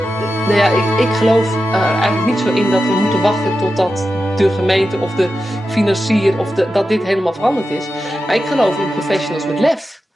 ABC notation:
X:1
M:3/4
L:1/16
Q:1/4=76
K:D
V:1 name="Violin"
c'6 b2 c'4 | b6 a2 g4 | f4 e6 z2 | f4 b4 a4 |]
V:2 name="Violin"
A8 A4 | A8 B4 | A4 A6- A z | A12 |]
V:3 name="Viola"
E8 E4 | D8 D4 | C4 E2 C2 E2 F2 | D12 |]
V:4 name="Cello" clef=bass
A,,12 | B,,4 A,,4 G,,4 | A,,8- A,,3 z | D,12 |]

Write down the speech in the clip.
nou ja, ik, ik geloof eigenlijk niet zo in dat we moeten wachten totdat de gemeente of de financier of de, dat dit helemaal veranderd is. Maar ik geloof in professionals met lef.